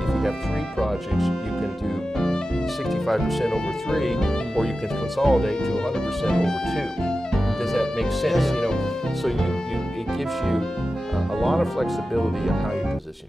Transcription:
Already playing: bandoneon E4 E5, violin C5
0.03 upright bass B1 C2, grand piano B1
0.08 grand piano C2 C3 E3 A#3 C4 G4
0.24 bandoneon G4 G5, violin E5
0.42 upright bass G1, grand piano G1 G2 E3 A#3 C4 G4
0.76 upright bass C2, grand piano C2 C3 E3 A#3 C4 G4, bandoneon C4 C5, violin G4
0.93 bandoneon F4 F5, violin C5
1.11 upright bass F2, grand piano F2 F3 G#3 C4 G4
1.45 upright bass C2, grand piano C2 C3 F3 G#3 C4 G4
1.80 upright bass F2, grand piano F2 F3 G#3 C4 G4, violin C5
1.97 violin C#5
2.14 grand piano F2 D3 F3 A3 C4 F4, upright bass F2, string section A3 D4 F4, violin D5
2.41 violin E5
2.49 grand piano C2 C3 D3 A3 C4 F4, upright bass C2, string section A3 D4 F4
2.68 violin D5
2.84 grand piano F2 D3 F3 A3 C4 F4, upright bass F2, string section A3 D4 F4, violin C5
3.02 violin A#4
3.18 grand piano D2 D3 F3 A3 F4, upright bass D2, string section A3 D4 F4, violin A4
3.53 grand piano A1 A2 D3 F3 A3 F4, upright bass A1, string section A3 D4 F4
3.87 grand piano D2 D3 F3 A3 F4, upright bass D2, string section A3 D4 F4, violin C5
4.09 grand piano B1, upright bass B1
4.13 grand piano C2, upright bass C2
4.17 grand piano C#2 D3 G3, upright bass C#2, string section B3
4.21 grand piano D2 B3 G4, upright bass D2, string section D4 G4, violin D5
4.40 violin E5
4.55 upright bass D2, grand piano D2 D3 G3 B3 G4, string section B3 D4 G4
4.90 grand piano D2 D3 G3 B3 G4, upright bass D2, string section B3 D4 G4, violin D5
5.17 violin C5
5.24 upright bass C2, grand piano C2 C3 G3 A#3 E4, string section C4 E4 A#4, violin A#4
5.59 grand piano G1 G2 C3 G3 A#3 E4, upright bass G1, string section C4 E4 A#4
5.94 grand piano C2 C3 G3 A#3 E4, upright bass C2, string section C4 E4 A#4, violin D5
6.16 grand piano D2, upright bass D2
6.20 upright bass D#2, grand piano D#2
6.24 grand piano E2 F2 C3 F3 A3 E4, upright bass E2
6.29 upright bass F2, string section E4 F4 A4, violin E5
6.47 violin G5
6.63 grand piano C2 C3 F3 A3 E4, upright bass C2, string section E4 F4 A4
6.98 grand piano F2 C3 F3 A3 E4, upright bass F2, string section E4 F4 A4, violin F5
7.25 violin E5
7.32 upright bass G1, grand piano G1 G2 D3 G3 A#3 G4, string section D4 G4 A#4, violin D5
7.66 grand piano D2 D3 G3 A#3 G4, upright bass D2, string section D4 G4 A#4
8.00 grand piano G1 G2 D3 G3 A#3 G4, upright bass G1, string section D4 G4 A#4, violin C5
8.35 upright bass C2, grand piano C2 C3 E3 A#3 C4 G4, string section C4 E4 A#4, violin D5
8.69 upright bass G1, grand piano G1 G2 E3 A#3 C4 G4, string section C4 E4 A#4, violin C5
9.03 grand piano C2 C3 E3 A#3 C4 G4, upright bass C2, string section C4 E4 A#4, violin A#4
9.25 grand piano D2, upright bass D2
9.29 upright bass D#2, grand piano D#2
9.34 upright bass E2, grand piano E2, string section C4 F4
9.38 upright bass F2, grand piano F2 F3 A3 C4 A4, violin A4, string section A4
9.72 upright bass C2, grand piano C2 C3 F3 A3 C4 A4, string section C4 F4 A4
10.06 grand piano F2 F3 A3 C4 A4, upright bass F2, string section C4 F4 A4, bandoneon G4 G5, violin C5
10.25 bandoneon E4 E5, violin C5
10.42 grand piano F2 F3 G#3 C4 G#4, upright bass F2
10.60 bandoneon F4 F5, violin C5
10.77 grand piano C2 C3 F3 G#3 C4 G#4, upright bass C2
10.95 bandoneon C4 C5, violin G#4
11.11 grand piano F2 F3 G#3 C4 G#4, upright bass F2
11.30 grand piano D2, upright bass D2, bandoneon C#4 C#5, violin A#4
11.36 grand piano D#2 E2, upright bass D#2
11.41 upright bass E2
11.45 grand piano F2 C#3 F3 G#3 A#3 F4, upright bass F2
11.64 bandoneon A#3 A#4, violin G4
11.79 grand piano F2 C#3 F3 G#3 A#3 F4, upright bass F2, bandoneon G#3 G#4, violin F4
12.14 upright bass F2, grand piano F2 C#3 F3 G#3 A#3 F4, bandoneon A#3 A#4, violin F4
12.33 upright bass E1, grand piano E2, bandoneon C4 C5, violin G#4
12.40 upright bass F1 F#1, grand piano F2 F#2
12.48 upright bass G1, grand piano G1 G2 C#3 G3 A#3 G4, bandoneon C#4 C#5, violin A#4
12.67 bandoneon F4 F5, violin C#5
12.83 upright bass C#2, grand piano C#2 C#3 G3 A#3 G4, bandoneon G4 G5, violin C#5

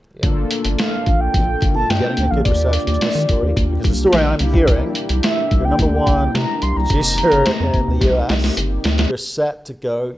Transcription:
0.22 analog synth bass G1, analog polysynth A#3 D4 F4 A4, kick, closed hi-hat
0.51 closed hi-hat
0.65 analog synth bass G1, closed hi-hat
0.79 soft synth lead F5, snare, closed hi-hat
1.06 analog synth bass A#1, kick, closed hi-hat
1.20 soft synth lead G5
1.34 analog synth bass A#1, kick, closed hi-hat
1.62 analog synth bass G1, kick, closed hi-hat
1.75 soft synth lead A5
1.90 analog synth bass G2, soft synth lead G5, snare, closed hi-hat
2.17 analog synth bass D2, closed hi-hat
2.31 analog synth bass A#1, soft synth lead F5
2.45 analog synth bass D#2, analog polysynth A#3 D4 F4 G4, soft synth lead D5, kick, closed hi-hat
2.73 closed hi-hat
2.87 analog synth bass D#2, closed hi-hat
3.01 analog synth bass D#3, snare, closed hi-hat
3.15 analog synth bass D#3
3.29 kick, closed hi-hat
3.42 analog synth bass D#2
3.56 analog synth bass D#2, kick, closed hi-hat
3.84 analog synth bass C2, kick, closed hi-hat
4.12 analog synth bass A#1, snare, closed hi-hat
4.39 analog synth bass C2, analog polysynth A#3 D4 E4 G4, closed hi-hat
4.54 kick
4.67 kick, closed hi-hat
4.95 closed hi-hat
5.09 analog synth bass C2, closed hi-hat
5.23 soft synth lead E5, snare, closed hi-hat
5.51 analog synth bass C2, kick, closed hi-hat
5.65 soft synth lead G5
5.79 analog synth bass D2, soft synth lead G5, kick, closed hi-hat
6.06 analog synth bass C2, kick, closed hi-hat
6.34 analog synth bass C3, soft synth lead A#5, snare, closed hi-hat
6.62 analog synth bass C2, soft synth lead C6, closed hi-hat
6.76 analog synth bass C2, soft synth lead A#5
6.89 analog synth bass F1, analog polysynth A3 C4 D#4 G4, kick, closed hi-hat
6.96 analog polysynth A#3
7.18 closed hi-hat
7.32 analog synth bass G1, closed hi-hat
7.46 analog synth bass F2, snare, closed hi-hat
7.60 analog synth bass F2
7.74 kick, closed hi-hat
7.88 analog synth bass D2
8.01 analog synth bass C2, kick, snare, closed hi-hat
8.29 analog synth bass C2, snare, closed hi-hat
8.44 snare
8.57 analog synth bass G1, closed hi-hat
8.84 analog synth bass D2, snare, closed hi-hat
8.98 snare, closed hi-hat

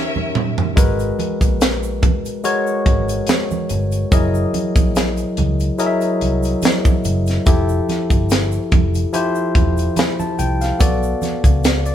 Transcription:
Already playing: tine electric piano D#3 C#4 G4 E5, string section C#4 A#4 E5
0.16 high conga, low conga
0.35 mid tom, muted conga, low conga
0.58 floor tom
0.76 fingered electric bass G#1, tine electric piano G#3 F#4 A#4 B4, kick, closed hi-hat, muted conga, shaker
0.99 closed hi-hat, shaker
1.19 closed hi-hat, muted conga, high conga
1.41 fingered electric bass A#1, kick, closed hi-hat, shaker
1.61 snare, closed hi-hat, muted conga, shaker
1.83 shaker
2.02 kick, closed hi-hat, high conga, low conga
2.25 closed hi-hat, shaker
2.44 tine electric piano G#3 F#4 A#4 C#5, closed hi-hat, muted conga, shaker
2.67 shaker
2.86 fingered electric bass G#1, kick, closed hi-hat, muted conga, high conga
3.09 closed hi-hat, shaker
3.27 snare, closed hi-hat, high conga, shaker
3.51 high conga, shaker
3.69 fingered electric bass G1, closed hi-hat, muted conga, low conga, shaker
3.92 closed hi-hat, shaker
4.11 fingered electric bass F#1, tine electric piano F#3 E4 G#4 A#4 D#5, kick, closed hi-hat, muted conga, shaker
4.35 shaker
4.54 closed hi-hat, muted conga, high conga
4.76 fingered electric bass A#1, kick, closed hi-hat, shaker
4.95 snare, closed hi-hat, shaker
5.17 closed hi-hat, shaker
5.37 fingered electric bass C#2, closed hi-hat, high conga, low conga
5.60 closed hi-hat, shaker
5.78 tine electric piano F#3 E4 G#4 A#4 D#5, closed hi-hat, shaker
5.86 tine electric piano E5
6.01 closed hi-hat, shaker
6.21 fingered electric bass C2, closed hi-hat, high conga
6.43 closed hi-hat, shaker
6.62 snare, closed hi-hat, muted conga, high conga, shaker
6.85 kick, high conga, shaker
7.04 fingered electric bass F#1, closed hi-hat, low conga, shaker
7.27 snare, closed hi-hat, shaker
7.46 fingered electric bass F1, tine electric piano F3 E4 G4 A4, kick, closed hi-hat, muted conga, shaker
7.69 shaker
7.89 snare, closed hi-hat, high conga
8.10 fingered electric bass G1, kick, closed hi-hat, shaker
8.30 snare, closed hi-hat, muted conga, shaker
8.52 shaker
8.72 fingered electric bass F1, kick, closed hi-hat, muted conga, high conga, low conga
8.94 closed hi-hat, shaker
9.13 tine electric piano F3 E4 G4 C5, closed hi-hat, muted conga, shaker
9.35 shaker
9.55 fingered electric bass E1, kick, closed hi-hat, muted conga, high conga
9.77 closed hi-hat, shaker
9.96 tine electric piano B5, snare, closed hi-hat, muted conga, high conga, shaker
10.19 tine electric piano A5, high conga, shaker
10.39 fingered electric bass C2, tine electric piano G5, closed hi-hat, low conga, shaker
10.61 tine electric piano F5, snare, closed hi-hat, shaker
10.79 fingered electric bass B1, tine electric piano B3 F#4 A4 D5, kick, closed hi-hat, shaker
11.03 shaker
11.22 snare, closed hi-hat, muted conga, high conga, shaker
11.44 fingered electric bass C#2, kick, closed hi-hat, shaker
11.64 snare, closed hi-hat, muted conga, shaker
11.85 tine electric piano D5, closed hi-hat, shaker

